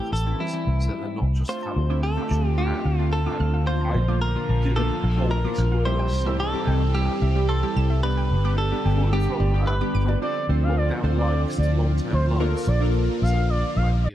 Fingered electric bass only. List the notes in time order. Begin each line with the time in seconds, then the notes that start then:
0.13 A1
0.67 C2
1.22 C2
1.76 D2
2.31 D2
2.85 D2
3.40 D2
3.95 A#1
4.49 A#1
5.04 A#1
5.58 A#1
6.13 C2
6.67 C2
7.22 C2
7.76 C2
8.31 G1
8.86 G1
9.40 G1
9.95 G1
10.49 D2
11.04 D2
11.58 D2
12.13 D2
12.67 A#1
13.22 A#1
13.77 A#1